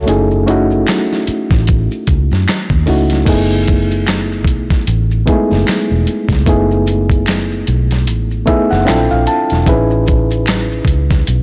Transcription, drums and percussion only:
0.07 closed hi-hat medium
0.07 maracas medium
0.31 maracas soft
0.47 closed hi-hat medium
0.47 maracas soft
0.71 maracas soft
0.87 finger snap medium
0.87 closed hi-hat medium
0.87 maracas medium
0.88 finger snap medium
0.88 snare loud
1.12 snare soft
1.12 maracas medium
1.26 closed hi-hat medium
1.26 maracas soft
1.51 kick loud
1.51 snare soft
1.51 maracas medium
1.67 kick loud
1.67 closed hi-hat medium
1.67 maracas medium
1.91 maracas soft
2.07 kick medium
2.07 closed hi-hat medium
2.07 maracas soft
2.31 snare soft
2.31 maracas soft
2.48 finger snap medium
2.48 snare loud
2.48 closed hi-hat medium
2.48 maracas medium
2.70 kick medium
2.70 maracas soft
2.87 open hi-hat soft
3.10 snare soft
3.10 closed hi-hat soft
3.10 maracas soft
3.26 kick loud
3.26 closed hi-hat medium
3.26 crash medium
3.26 maracas medium
3.51 maracas soft
3.67 kick medium
3.67 closed hi-hat medium
3.67 maracas soft
3.91 closed hi-hat soft
3.91 maracas soft
4.07 finger snap medium
4.07 snare medium
4.07 closed hi-hat medium
4.07 maracas medium
4.32 maracas soft
4.44 kick medium
4.44 closed hi-hat medium
4.70 kick medium
4.70 snare soft
4.70 closed hi-hat soft
4.70 maracas soft
4.87 closed hi-hat medium
4.87 maracas medium
5.11 maracas soft
5.27 kick medium
5.27 closed hi-hat medium
5.27 maracas soft
5.51 snare soft
5.51 maracas soft
5.67 finger snap medium
5.67 snare loud
5.67 closed hi-hat medium
5.67 maracas medium
5.90 maracas soft
6.07 closed hi-hat medium
6.07 maracas soft
6.29 kick medium
6.29 snare soft
6.29 closed hi-hat soft
6.29 maracas soft
6.46 kick loud
6.46 closed hi-hat medium
6.46 maracas medium
6.71 maracas soft
6.87 closed hi-hat medium
6.87 maracas soft
7.10 kick medium
7.10 closed hi-hat soft
7.10 maracas soft
7.26 finger snap medium
7.26 closed hi-hat medium
7.26 maracas medium
7.28 finger snap medium
7.28 snare loud
7.52 maracas soft
7.67 closed hi-hat medium
7.91 snare soft
7.91 closed hi-hat soft
7.91 maracas soft
8.07 closed hi-hat medium
8.07 maracas medium
8.31 maracas soft
8.47 kick medium
8.47 closed hi-hat medium
8.47 maracas soft
8.71 snare soft
8.71 maracas soft
8.87 finger snap medium
8.87 snare loud
8.87 closed hi-hat medium
8.87 maracas medium
9.11 maracas soft
9.26 closed hi-hat medium
9.26 maracas soft
9.50 snare soft
9.50 closed hi-hat soft
9.50 maracas soft
9.66 kick loud
9.66 closed hi-hat medium
9.66 maracas medium
9.91 maracas soft
10.06 kick medium
10.06 closed hi-hat medium
10.06 maracas soft
10.30 closed hi-hat soft
10.30 maracas soft
10.46 finger snap medium
10.46 closed hi-hat medium
10.46 maracas medium
10.48 finger snap medium
10.48 snare loud
10.71 maracas medium
10.85 kick medium
10.85 closed hi-hat medium
11.11 kick loud
11.11 snare soft
11.11 closed hi-hat soft
11.11 maracas medium
11.27 closed hi-hat medium
11.27 maracas medium

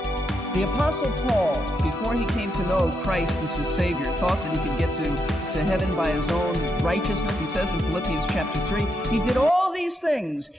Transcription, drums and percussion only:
0.04 closed hi-hat medium
0.17 closed hi-hat soft
0.17 cabasa medium
0.29 kick loud
0.29 snare loud
0.29 clap loud
0.29 closed hi-hat medium
0.29 cabasa medium
0.42 closed hi-hat soft
0.42 cabasa soft
0.54 closed hi-hat medium
0.54 high tom medium
0.67 closed hi-hat soft
0.67 cabasa medium
0.79 kick loud
0.79 closed hi-hat medium
0.79 cabasa medium
0.92 closed hi-hat soft
0.92 cabasa soft
1.04 closed hi-hat medium
1.04 high tom medium
1.17 closed hi-hat soft
1.17 cabasa medium
1.29 kick loud
1.29 snare loud
1.29 clap medium
1.29 closed hi-hat medium
1.29 cabasa soft
1.42 closed hi-hat soft
1.42 cabasa soft
1.55 closed hi-hat medium
1.67 closed hi-hat soft
1.67 cabasa medium
1.79 kick loud
1.79 closed hi-hat medium
1.79 cabasa medium
1.92 closed hi-hat soft
1.92 cabasa soft
2.04 closed hi-hat loud
2.17 closed hi-hat soft
2.17 cabasa medium
2.29 kick loud
2.29 snare loud
2.29 clap loud
2.29 closed hi-hat medium
2.29 cabasa soft
2.42 closed hi-hat soft
2.42 cabasa soft
2.54 closed hi-hat loud
2.54 high tom medium
2.67 closed hi-hat soft
2.67 cabasa medium
2.79 kick loud
2.79 closed hi-hat medium
2.79 cabasa soft
2.92 closed hi-hat soft
2.92 cabasa soft
3.04 closed hi-hat loud
3.04 high tom medium
3.17 closed hi-hat soft
3.17 cabasa medium
3.29 kick medium
3.29 snare loud
3.29 clap medium
3.29 closed hi-hat medium
3.29 cabasa medium
3.42 closed hi-hat soft
3.42 cabasa soft
3.54 closed hi-hat loud
3.67 closed hi-hat soft
3.67 cabasa medium
3.79 kick loud
3.79 closed hi-hat medium
3.79 cabasa soft
3.92 closed hi-hat soft
3.92 cabasa soft
4.04 closed hi-hat loud
4.17 closed hi-hat soft
4.17 cabasa medium
4.29 kick loud
4.29 snare loud
4.29 clap loud
4.29 closed hi-hat medium
4.29 cabasa soft
4.42 closed hi-hat soft
4.42 cabasa soft
4.54 closed hi-hat loud
4.54 high tom medium
4.67 closed hi-hat soft
4.67 cabasa medium
4.79 kick loud
4.79 closed hi-hat medium
4.79 cabasa medium
4.92 closed hi-hat soft
4.92 cabasa soft
5.05 closed hi-hat loud
5.05 high tom medium
5.17 closed hi-hat soft
5.17 cabasa medium
5.29 kick loud
5.29 snare loud
5.29 clap loud
5.29 closed hi-hat medium
5.29 cabasa soft
5.42 snare soft
5.42 closed hi-hat soft
5.42 cabasa soft
5.55 closed hi-hat medium
5.67 closed hi-hat soft
5.67 high tom medium
5.67 cabasa medium
5.79 kick loud
5.79 closed hi-hat medium
5.79 cabasa soft
5.92 closed hi-hat soft
5.92 cabasa soft
6.04 open hi-hat loud
6.17 closed hi-hat soft
6.17 cabasa medium
6.29 kick loud
6.29 snare loud
6.29 clap loud
6.29 closed hi-hat medium
6.29 cabasa soft
6.42 closed hi-hat soft
6.42 cabasa soft
6.54 open hi-hat loud
6.54 high tom medium
6.67 closed hi-hat soft
6.67 cabasa medium
6.79 kick loud
6.79 closed hi-hat medium
6.79 cabasa soft
6.92 closed hi-hat soft
6.92 cabasa soft
7.04 open hi-hat loud
7.04 high tom medium
7.17 closed hi-hat soft
7.17 cabasa medium
7.29 kick loud
7.29 snare loud
7.29 clap loud
7.29 closed hi-hat medium
7.29 cabasa soft
7.42 closed hi-hat soft
7.42 cabasa soft
7.54 open hi-hat loud
7.67 closed hi-hat soft
7.67 cabasa medium
7.79 kick loud
7.79 closed hi-hat medium
7.79 cabasa soft
7.92 closed hi-hat soft
7.92 cabasa soft
8.04 open hi-hat loud
8.17 closed hi-hat soft
8.17 cabasa medium
8.29 kick loud
8.29 snare loud
8.29 clap loud
8.29 closed hi-hat medium
8.29 cabasa soft
8.42 closed hi-hat soft
8.42 cabasa soft
8.54 open hi-hat loud
8.54 high tom medium
8.67 closed hi-hat soft
8.67 cabasa medium
8.79 kick loud
8.79 closed hi-hat medium
8.79 cabasa soft
8.92 closed hi-hat soft
8.92 cabasa soft
9.04 open hi-hat loud
9.04 high tom medium
9.17 closed hi-hat soft
9.17 cabasa medium
9.29 kick loud
9.29 snare loud
9.29 clap loud
9.29 closed hi-hat medium
9.29 cabasa soft
9.42 closed hi-hat soft
9.42 cabasa soft

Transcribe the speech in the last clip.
The apostle Paul, before he came to know Christ as his Savior, thought that he could get to, to heaven by his own righteousness. He says in Philippians chapter 3, he did all these things.